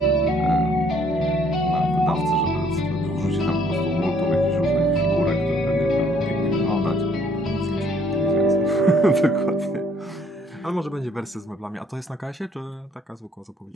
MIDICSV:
0, 0, Header, 1, 5, 480
1, 0, Start_track
1, 0, Tempo, 625000
1, 207, Time_signature, 4, 2, 24, 8
1, 10421, End_track
2, 0, Start_track
2, 0, Title_t, "Soft synth lead"
2, 0, Program_c, 0, 80
2, 0, Note_on_c, 0, 74, 88
2, 216, Note_on_c, 0, 78, 90
2, 227, Note_off_c, 0, 74, 0
2, 699, Note_on_c, 0, 76, 82
2, 710, Note_off_c, 0, 78, 0
2, 1179, Note_on_c, 0, 78, 94
2, 1191, Note_off_c, 0, 76, 0
2, 1599, Note_on_c, 0, 83, 60
2, 1610, Note_off_c, 0, 78, 0
2, 1646, Note_on_c, 0, 81, 97
2, 1658, Note_off_c, 0, 83, 0
2, 2007, Note_off_c, 0, 81, 0
2, 2849, Note_on_c, 0, 73, 94
2, 3573, Note_on_c, 0, 74, 96
2, 3585, Note_off_c, 0, 73, 0
2, 4049, Note_on_c, 0, 73, 102
2, 4061, Note_off_c, 0, 74, 0
2, 5488, Note_off_c, 0, 73, 0
2, 5975, Note_on_c, 0, 74, 93
2, 8474, Note_off_c, 0, 74, 0
2, 10421, End_track
3, 0, Start_track
3, 0, Title_t, "Clean electric guitar"
3, 0, Program_c, 1, 27
3, 0, Note_on_c, 1, 64, 67
3, 204, Note_on_c, 1, 61, 77
3, 207, Note_off_c, 1, 64, 0
3, 685, Note_off_c, 1, 61, 0
3, 689, Note_on_c, 1, 62, 72
3, 922, Note_off_c, 1, 62, 0
3, 932, Note_on_c, 1, 62, 65
3, 1169, Note_off_c, 1, 62, 0
3, 1172, Note_on_c, 1, 66, 67
3, 1650, Note_off_c, 1, 66, 0
3, 1650, Note_on_c, 1, 62, 66
3, 1889, Note_off_c, 1, 62, 0
3, 1889, Note_on_c, 1, 64, 73
3, 2128, Note_off_c, 1, 64, 0
3, 2131, Note_on_c, 1, 62, 73
3, 2609, Note_off_c, 1, 62, 0
3, 2611, Note_on_c, 1, 64, 69
3, 2841, Note_off_c, 1, 64, 0
3, 2851, Note_on_c, 1, 64, 74
3, 3085, Note_off_c, 1, 64, 0
3, 3088, Note_on_c, 1, 67, 62
3, 3563, Note_on_c, 1, 62, 62
3, 3567, Note_off_c, 1, 67, 0
3, 3805, Note_off_c, 1, 62, 0
3, 3806, Note_on_c, 1, 64, 72
3, 4047, Note_off_c, 1, 64, 0
3, 4048, Note_on_c, 1, 59, 67
3, 4526, Note_off_c, 1, 59, 0
3, 4529, Note_on_c, 1, 61, 65
3, 4758, Note_off_c, 1, 61, 0
3, 4767, Note_on_c, 1, 61, 64
3, 5007, Note_off_c, 1, 61, 0
3, 5008, Note_on_c, 1, 64, 58
3, 5482, Note_on_c, 1, 61, 57
3, 5488, Note_off_c, 1, 64, 0
3, 5724, Note_off_c, 1, 61, 0
3, 5725, Note_on_c, 1, 64, 62
3, 5965, Note_on_c, 1, 55, 58
3, 5966, Note_off_c, 1, 64, 0
3, 5996, Note_on_c, 1, 59, 50
3, 6023, Note_off_c, 1, 59, 0
3, 6026, Note_on_c, 1, 62, 57
3, 6058, Note_on_c, 1, 67, 52
3, 8795, Note_off_c, 1, 55, 0
3, 8856, Note_off_c, 1, 62, 0
3, 8888, Note_off_c, 1, 67, 0
3, 10421, End_track
4, 0, Start_track
4, 0, Title_t, "Ambient pad"
4, 0, Program_c, 2, 92
4, 0, Note_on_c, 2, 52, 78
4, 0, Note_on_c, 2, 54, 73
4, 0, Note_on_c, 2, 57, 68
4, 0, Note_on_c, 2, 66, 83
4, 2096, Note_off_c, 2, 57, 0
4, 2098, Note_off_c, 2, 66, 0
4, 2099, Note_off_c, 2, 54, 0
4, 2129, Note_on_c, 2, 59, 65
4, 2130, Note_on_c, 2, 55, 68
4, 2131, Note_on_c, 2, 67, 82
4, 2132, Note_on_c, 2, 64, 71
4, 4019, Note_off_c, 2, 52, 0
4, 4029, Note_off_c, 2, 55, 0
4, 4029, Note_off_c, 2, 59, 0
4, 4030, Note_off_c, 2, 64, 0
4, 4045, Note_on_c, 2, 49, 79
4, 4048, Note_on_c, 2, 57, 68
4, 4052, Note_on_c, 2, 55, 72
4, 4052, Note_on_c, 2, 64, 63
4, 5938, Note_off_c, 2, 67, 0
4, 5947, Note_off_c, 2, 49, 0
4, 5948, Note_off_c, 2, 57, 0
4, 5950, Note_off_c, 2, 55, 0
4, 5950, Note_off_c, 2, 64, 0
4, 5971, Note_on_c, 2, 50, 71
4, 5973, Note_on_c, 2, 55, 65
4, 5973, Note_on_c, 2, 59, 66
4, 5974, Note_on_c, 2, 64, 68
4, 5974, Note_on_c, 2, 67, 82
4, 8473, Note_off_c, 2, 50, 0
4, 8473, Note_off_c, 2, 55, 0
4, 8473, Note_off_c, 2, 59, 0
4, 8474, Note_off_c, 2, 64, 0
4, 8474, Note_off_c, 2, 67, 0
4, 10421, End_track
5, 0, Start_track
5, 0, Title_t, "Picked electric bass"
5, 0, Program_c, 3, 34
5, 0, Note_on_c, 3, 37, 71
5, 197, Note_off_c, 3, 37, 0
5, 212, Note_on_c, 3, 38, 86
5, 899, Note_off_c, 3, 38, 0
5, 925, Note_on_c, 3, 38, 83
5, 1382, Note_off_c, 3, 38, 0
5, 1403, Note_on_c, 3, 38, 73
5, 1861, Note_off_c, 3, 38, 0
5, 1882, Note_on_c, 3, 30, 59
5, 2112, Note_off_c, 3, 30, 0
5, 2124, Note_on_c, 3, 31, 81
5, 2467, Note_off_c, 3, 31, 0
5, 2482, Note_on_c, 3, 31, 81
5, 3294, Note_off_c, 3, 31, 0
5, 3327, Note_on_c, 3, 31, 74
5, 3555, Note_off_c, 3, 31, 0
5, 3564, Note_on_c, 3, 35, 68
5, 3793, Note_off_c, 3, 35, 0
5, 3809, Note_on_c, 3, 31, 69
5, 4036, Note_off_c, 3, 31, 0
5, 4046, Note_on_c, 3, 33, 97
5, 4735, Note_off_c, 3, 33, 0
5, 4764, Note_on_c, 3, 33, 70
5, 5221, Note_off_c, 3, 33, 0
5, 5243, Note_on_c, 3, 33, 69
5, 5701, Note_off_c, 3, 33, 0
5, 5726, Note_on_c, 3, 30, 55
5, 5954, Note_off_c, 3, 30, 0
5, 5960, Note_on_c, 3, 31, 78
5, 8790, Note_off_c, 3, 31, 0
5, 10421, End_track
0, 0, End_of_file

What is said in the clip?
e, na wydawcy, żeby wrzucić tam po prostu multum jakichś różnych figurek, które pewnie będą pięknie wyglądać I nic więcej. i nic więcej. Dokładnie. Ale może będzie wersja z meblami. A to jest na kasie, czy taka zwykła zapowiedź?